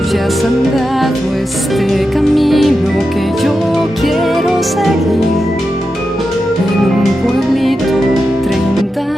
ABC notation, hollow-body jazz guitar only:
X:1
M:4/4
L:1/8
Q:"Swing" 1/4=163
K:Fm
V:1 name="Hollow-body jazz guitar" clef=bass
z3 [E,A,C] z [E,A,C] z2 | [E,A,C] z4 [E,A,C] z2 | z8 | z2 [=E,B,D] z4 z |
z3 [F,A,D]3 z2 | z2 [E,A,C]2 z3 [F,B,D] |]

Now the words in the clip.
ya has andado este camino que yo quiero seguir. Y en un pueblito, 30